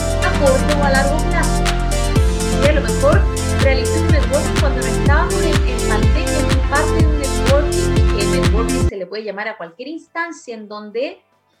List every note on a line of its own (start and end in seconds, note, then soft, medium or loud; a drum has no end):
0.00 2.13 F1 medium
0.00 0.19 F3 medium
0.00 2.12 F3 medium
0.00 0.19 A#3 medium
0.00 0.19 D4 medium
0.00 2.12 D4 medium
0.00 0.19 G4 medium
0.00 2.12 G4 medium
0.00 2.12 A#4 medium
0.00 0.19 D5 medium
0.00 0.37 E5 loud
0.10 closed hi-hat medium
0.10 cabasa soft
0.22 1.64 F3 medium
0.22 1.64 A#3 medium
0.22 1.64 D4 medium
0.22 0.31 G4 loud
0.22 1.64 G4 medium
0.22 1.64 D5 medium
0.22 closed hi-hat medium
0.22 cabasa soft
0.34 0.43 G3 medium
0.34 clap soft
0.34 closed hi-hat soft
0.46 0.55 G3 medium
0.46 2.06 F5 loud
0.46 open hi-hat loud
0.46 cabasa medium
0.59 0.67 G3 medium
0.59 closed hi-hat medium
0.59 cabasa soft
0.70 clap loud
0.70 closed hi-hat medium
0.70 cabasa soft
0.83 0.91 G3 medium
0.83 closed hi-hat soft
0.95 1.03 G3 medium
0.95 open hi-hat loud
0.95 cabasa medium
1.07 closed hi-hat medium
1.07 cabasa soft
1.19 closed hi-hat medium
1.19 cabasa soft
1.31 closed hi-hat soft
1.43 open hi-hat loud
1.43 cabasa medium
1.55 closed hi-hat medium
1.55 cabasa soft
1.67 clap loud
1.67 closed hi-hat medium
1.67 cabasa soft
1.80 closed hi-hat soft
1.91 2.13 A#3 loud
1.91 2.13 D4 medium
1.91 2.13 G4 medium
1.91 2.13 D5 loud
1.91 open hi-hat loud
1.91 cabasa medium
2.04 closed hi-hat medium
2.04 cabasa soft
2.16 8.89 F1 medium
2.16 8.89 F3 medium
2.16 3.34 A3 medium
2.16 8.89 C4 medium
2.16 3.34 E4 medium
2.16 2.24 E4 loud
2.16 3.34 F4 medium
2.16 2.79 A4 loud
2.16 8.89 A4 medium
2.16 3.34 C5 loud
2.16 5.99 E5 medium
2.16 kick loud
2.16 closed hi-hat medium
2.16 crash loud
2.16 cabasa soft
2.28 2.36 F3 medium
2.40 2.48 F3 medium
2.40 open hi-hat loud
2.40 cabasa medium
2.52 2.60 F3 medium
2.52 closed hi-hat medium
2.52 cabasa soft
2.64 kick loud
2.64 clap loud
2.64 closed hi-hat medium
2.64 cabasa soft
2.76 2.85 F3 medium
2.88 2.97 F3 medium
2.88 3.51 A4 loud
2.88 3.51 A4 medium
2.88 open hi-hat loud
2.88 cabasa medium
3.01 closed hi-hat medium
3.01 cabasa soft
3.12 kick loud
3.12 closed hi-hat medium
3.12 cabasa soft
3.37 4.06 A3 medium
3.37 4.06 E4 medium
3.37 4.06 F4 medium
3.37 4.06 C5 medium
3.37 open hi-hat loud
3.37 cabasa medium
3.49 closed hi-hat medium
3.49 cabasa soft
3.61 4.24 A4 loud
3.61 4.24 A4 medium
3.61 kick loud
3.61 clap loud
3.61 closed hi-hat medium
3.61 cabasa soft
3.85 open hi-hat loud
3.85 cabasa medium
3.97 closed hi-hat medium
3.97 cabasa soft
4.09 5.28 A3 medium
4.09 5.28 E4 medium
4.09 4.18 F4 loud
4.09 5.28 F4 medium
4.09 5.28 C5 medium
4.09 kick loud
4.09 closed hi-hat medium
4.09 cabasa soft
4.21 4.30 F3 medium
4.21 clap soft
4.33 4.42 F3 medium
4.33 5.93 G4 loud
4.33 5.93 G4 medium
4.33 open hi-hat loud
4.33 cabasa medium
4.46 4.54 F3 medium
4.46 closed hi-hat medium
4.46 cabasa soft
4.57 kick loud
4.57 clap loud
4.57 closed hi-hat medium
4.57 cabasa soft
4.70 4.78 F3 medium
4.82 4.90 F3 medium
4.82 open hi-hat loud
4.82 cabasa medium
4.94 closed hi-hat medium
4.94 cabasa soft
5.06 kick loud
5.06 closed hi-hat medium
5.06 cabasa soft
5.30 5.40 A3 medium
5.30 5.40 E4 medium
5.30 5.40 F4 medium
5.30 5.40 D5 medium
5.30 open hi-hat loud
5.30 cabasa medium
5.42 5.64 A3 medium
5.42 5.64 E4 medium
5.42 5.64 F4 medium
5.42 5.64 D5 loud
5.42 closed hi-hat medium
5.42 cabasa soft
5.54 kick loud
5.54 clap loud
5.54 closed hi-hat medium
5.54 cabasa soft
5.67 6.00 A3 loud
5.67 6.00 E4 medium
5.67 6.00 F4 medium
5.67 6.00 A4 loud
5.79 open hi-hat loud
5.79 cabasa medium
5.91 closed hi-hat medium
5.91 cabasa soft
6.03 7.21 A3 medium
6.03 7.21 E4 medium
6.03 7.21 F4 medium
6.03 6.11 A4 loud
6.03 6.77 C5 loud
6.03 7.21 C5 loud
6.03 6.75 C5 loud
6.03 kick loud
6.03 closed hi-hat medium
6.03 cabasa soft
6.15 6.23 C4 medium
6.27 6.35 C4 medium
6.27 open hi-hat loud
6.27 cabasa medium
6.39 6.47 C4 medium
6.39 closed hi-hat medium
6.39 cabasa soft
6.51 kick loud
6.51 clap loud
6.51 closed hi-hat soft
6.51 cabasa soft
6.63 6.72 C4 medium
6.75 6.84 C4 medium
6.75 7.48 A4 loud
6.75 7.49 A4 loud
6.75 open hi-hat loud
6.75 cabasa medium
6.88 closed hi-hat medium
6.88 cabasa soft
7.00 kick loud
7.00 closed hi-hat medium
7.00 cabasa soft
7.24 7.93 A3 medium
7.24 7.93 F4 medium
7.24 7.93 C5 medium
7.24 7.93 E5 medium
7.24 open hi-hat loud
7.24 cabasa medium
7.36 closed hi-hat medium
7.36 cabasa soft
7.48 8.11 F4 loud
7.48 kick loud
7.48 clap loud
7.48 closed hi-hat medium
7.48 cabasa soft
7.72 open hi-hat loud
7.72 cabasa medium
7.84 closed hi-hat medium
7.84 cabasa soft
7.96 8.89 A3 medium
7.96 8.89 F4 medium
7.96 8.05 A4 loud
7.96 8.89 C5 medium
7.96 8.89 E5 medium
7.96 kick loud
7.96 closed hi-hat medium
7.96 cabasa soft
8.08 8.17 C4 medium
8.08 clap soft
8.20 8.29 C4 medium
8.20 8.89 F4 loud
8.20 8.89 F4 medium
8.20 open hi-hat loud
8.20 cabasa medium
8.33 8.41 C4 medium
8.33 closed hi-hat medium
8.33 cabasa soft
8.45 kick loud
8.45 clap loud
8.45 closed hi-hat soft
8.45 cabasa soft
8.57 8.65 C4 medium
8.69 8.77 C4 medium
8.69 open hi-hat loud
8.69 cabasa medium
8.81 kick medium
8.81 closed hi-hat medium
8.81 cabasa soft